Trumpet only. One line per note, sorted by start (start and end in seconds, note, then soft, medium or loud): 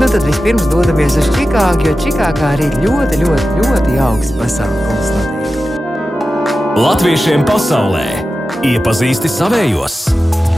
0.00 0.74 D5 soft
0.76 1.35 D5 soft
1.36 1.95 D5 soft
1.96 2.58 D5 soft
2.56 3.16 C5 medium
3.17 4.07 C5 medium
4.34 5.49 C5 medium
5.53 6.14 C5 soft
6.13 7.30 B4 medium
7.31 7.92 B4 soft
7.91 8.52 C5 soft
8.53 9.13 C5 soft
9.14 9.68 B4 soft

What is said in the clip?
nu tad vispirms dodamies uz Čikāgu, jo Čikāgā arī ļoti, ļoti, ļoti jauks pasākums notiek. Latviešiem pasaulē iepazīsti savējos!